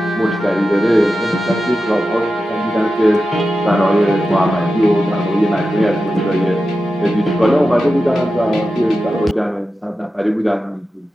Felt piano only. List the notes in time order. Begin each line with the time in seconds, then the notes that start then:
3.34 F3
4.08 D#3
4.29 F2
4.67 G#3
4.82 F3
5.19 F#3
5.56 D#3
5.78 G#3
5.93 G#3
6.15 A#3
6.30 F3
7.05 D#3
7.27 F2
7.63 G#3
7.79 F3
8.16 F#3
8.53 D#3
8.75 G#3
8.90 G#3
9.12 A#3
9.27 F3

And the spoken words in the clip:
مشتری داره مثلا دیشب توی Clubhouse مثلا دیدم که زنهای محمدی و در واقع مجموعه از مدیرای دیجیکالا اومده بودن و در واقع جمع صد نفری بودن